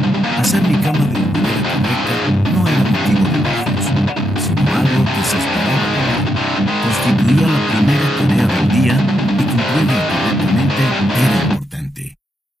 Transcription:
0.04 C2 G2
0.14 C2 G2
0.24 D#2 A#2
0.34 muted distorted electric guitar stroke
0.44 C2 G2
0.55 C2 G2
0.64 C2 G2
0.74 C2 G2
0.85 muted distorted electric guitar stroke
0.95 C2 G2
1.15 C2 G2
1.35 C2 G2
1.44 C#2 G#2
1.55 C2 G2
1.64 F2 C3
1.74 C2 G2
1.84 C2 G2 C3
2.04 C#2 G#2 C#3
2.25 C2 G2
2.45 C2 G2
2.66 D#2 A#2
2.76 C2 G2
2.85 C2 G2
2.94 C2 G2
3.04 C2 G2
3.16 C2 G2
3.25 C2 G2
3.34 C2 G2
3.45 D#2 A#2
3.56 muted distorted electric guitar stroke
3.66 C2 G2
3.77 C2 G2
3.86 C2 G2
3.96 C2 G2
4.08 muted distorted electric guitar stroke
4.17 C2 G2
4.36 C2 G2
4.57 C2 G2
4.66 C#2 G#2
4.76 C2 G2
4.85 F2 C3
4.96 C2 G2
5.06 C2 G2 C3
5.25 C#2 G#2
5.37 F#2 C#3
5.46 C2 G2
5.56 C#2 G#2
5.66 F2 C3
5.76 G#2 D#3 G#3
5.96 C2 G2
6.07 D#2 A#2
6.16 C2 G2
6.26 C2 G2
6.36 C2 G2 C3
6.57 C2 G2
6.67 G#2 D#3 G#3
6.88 C2 G2 C3
7.08 C2 G2
7.18 C2 G2
7.28 C2 G2
7.38 C2 G2
7.48 G#2 D#3 G#3
7.68 C2 G2
7.79 C2 G2
7.88 C#2 G#2 C#3
8.18 C2 G2
8.29 C2 G2
8.38 C2 G2
8.49 C2 G2
8.60 C2 G2
8.70 C2 G2
8.90 C2 G2
8.99 C2 G2
9.09 C2 G2
9.19 C2 G2
9.29 C2 G2
9.39 C2 G2
9.48 C2 G2
9.58 C2 G2 C3
9.79 C2 G2
9.88 G#2 D#3 G#3
10.08 C2 G2 C3
10.29 C2 G2
10.40 C2 G2
10.48 C2 G2
10.59 C2 G2
10.70 G#2 D#3 G#3
10.90 C2 G2
10.99 C2 G2
11.09 C#2 G#2 C#3
11.40 C2 G2
11.50 C2 G2

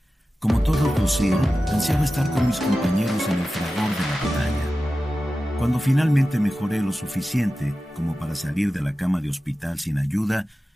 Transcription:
0.49 D2 D3 A3 D4 F#4 A4 D5 D6, kick, clap, closed hi-hat, riser
0.62 closed hi-hat
0.73 D2 A3 D4 F#4 A4 D5 D6, open hi-hat
0.84 D2 D3 A3 D4 F#4 A4 B4 D5 B5, closed hi-hat
0.97 D5, kick, clap, closed hi-hat
1.08 closed hi-hat
1.20 A3 D4 F#4 D5, open hi-hat
1.32 E2 B3 E4 F#4 G4 C#5 C#6, closed hi-hat
1.43 E3 G3 E4 F#4 B4 F#5, kick, clap, closed hi-hat
1.55 closed hi-hat
1.67 G3 E4 B4 F#5, open hi-hat
1.79 closed hi-hat
1.90 kick, clap, closed hi-hat
2.02 G3 E4 B4 F#5, closed hi-hat
2.14 open hi-hat
2.26 closed hi-hat
2.37 C2 C3 D3 G3 C4 D4 E4 G4 C5 E5 C6, kick, clap, closed hi-hat
2.49 closed hi-hat
2.61 C2 C4 D4 E4 G4 A4 D5 A5, clap, open hi-hat
2.68 C5
2.72 C2 C3 G3 C4 D4 E4 G4 C5 D5 C6, closed hi-hat
2.84 kick, clap, closed hi-hat
2.96 closed hi-hat
3.07 G3 D4 E4 C5, clap, open hi-hat
3.19 A1 C#4 E4 F#4 A4 C#5 C#6, closed hi-hat
3.31 A2 C#3 A3 E4 F#4 C#5, kick, clap, closed hi-hat
3.43 clap, closed hi-hat
3.54 A2 A3 E4 F#4 C#5, clap, open hi-hat
3.66 clap, closed hi-hat
3.78 A1 C#4 E4 F#4 A4 B4 B5, kick, clap, closed hi-hat
3.84 clap
3.89 A2 A3 E4 F#4 C#5, clap, closed hi-hat
3.96 clap
4.01 clap, open hi-hat
4.07 clap
4.13 clap, closed hi-hat
4.19 clap
4.23 D2 D3 A3 D4 F#4 A4 D5 D6, snare, crash

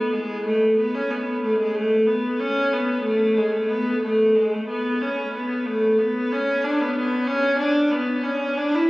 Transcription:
Already playing: B3
0.13 G#3
0.44 A3
0.78 B3
0.95 C#4
1.11 B3
1.43 A3
1.58 G#3
1.76 A3
2.07 B3
2.40 C#4
2.73 B3
3.05 A3
3.37 G#3
3.53 A3
3.69 B3
4.03 A3
4.35 G#3
4.53 A3
4.69 B3
5.02 C#4
5.34 B3
5.66 A3
5.99 B3
6.32 C#4
6.64 D4
6.81 B3
6.96 B3
7.27 C#4
7.59 D4
7.92 B3
8.23 C#4
8.57 D4
8.75 E4

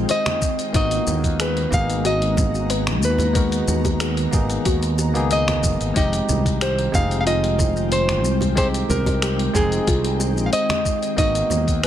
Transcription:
Already playing: D#3 G#3 C4 D#4 F4 G4 G#4 G5
0.09 C5 D#5, closed hi-hat, shaker
0.26 finger snap, closed hi-hat, high bongo, high conga
0.42 kick, shaker
0.59 closed hi-hat, shaker
0.73 G#1 A#3 B3 D#4 F#4 D#5 A#5, kick, closed hi-hat, shaker
0.91 closed hi-hat, shaker
1.07 D#2, low conga, shaker
1.24 kick, closed hi-hat, shaker
1.40 G#4 B4, finger snap, closed hi-hat, shaker
1.57 closed hi-hat
1.70 G#1 A#3 B3 D#4 G#4 F5, kick, high conga, shaker
1.90 closed hi-hat, shaker
2.05 F#4 D#5, closed hi-hat, shaker
2.22 closed hi-hat
2.37 kick, low conga, shaker
2.55 shaker
2.70 B4, closed hi-hat, shaker
2.87 finger snap, closed hi-hat, high conga
3.02 D#2 B4, shaker
3.18 closed hi-hat, high bongo, low conga, shaker
3.33 G#3 B3 D#4 F#4 A#4, kick, closed hi-hat, shaker
3.52 closed hi-hat, shaker
3.68 D#2, low conga, shaker
3.85 kick, closed hi-hat, high bongo, shaker
4.00 G#4, finger snap, closed hi-hat, shaker
4.17 closed hi-hat, shaker
4.31 G#1 A#3 B3 D#4 G#4, kick, high conga, shaker
4.50 closed hi-hat, shaker
4.65 D#2 F#4, kick, closed hi-hat, shaker
4.83 closed hi-hat, shaker
4.98 high bongo, shaker
5.14 C#2 A#3 B3 D#4 G#4, closed hi-hat, shaker
5.31 D#5, closed hi-hat, shaker
5.48 finger snap, closed hi-hat, high bongo, high conga
5.63 F#1, kick, shaker
5.80 G#1, closed hi-hat, shaker
5.94 F1 G#3 C4 D#4 F4 G4 D#5 G5, kick, closed hi-hat, shaker
6.13 closed hi-hat, shaker
6.29 C2, low conga, shaker
6.46 kick, closed hi-hat, shaker
6.61 G4 C5, finger snap, closed hi-hat, shaker
6.79 closed hi-hat
6.92 F1 G#3 C4 D#4 G#4 F5, kick, high conga, shaker
7.11 closed hi-hat, shaker
7.21 F5
7.26 F4 D#5, closed hi-hat, shaker
7.44 closed hi-hat
7.58 kick, low conga, shaker
7.76 shaker
7.92 C5, closed hi-hat, shaker
8.09 finger snap, closed hi-hat, high conga
8.24 C2, shaker
8.41 closed hi-hat, high bongo, low conga, shaker
8.56 G#3 C4 D#4 G4 G#4 C5, kick, closed hi-hat, shaker
8.74 closed hi-hat, shaker
8.89 C2 A#4, low conga, shaker
9.06 kick, closed hi-hat, high bongo, shaker
9.22 G4, finger snap, closed hi-hat, shaker
9.39 closed hi-hat
9.53 F1 G#3 C4 D#4 G#4, kick, high conga, shaker
9.72 closed hi-hat, shaker
9.87 C2 F4, kick, closed hi-hat, shaker
10.04 closed hi-hat
10.20 high bongo, shaker
10.37 A#1, shaker
10.46 F5
10.53 C5 D#5, closed hi-hat, shaker
10.69 finger snap, closed hi-hat, high bongo, high conga
10.85 kick, shaker
11.03 closed hi-hat, shaker
11.17 G#1 D#3 A#3 B3 D#4 F#4 D#5 A#5, kick, closed hi-hat, shaker
11.35 closed hi-hat, shaker
11.50 D#2, low conga, shaker
11.67 kick, closed hi-hat, shaker
11.83 G#4 B4, finger snap, closed hi-hat

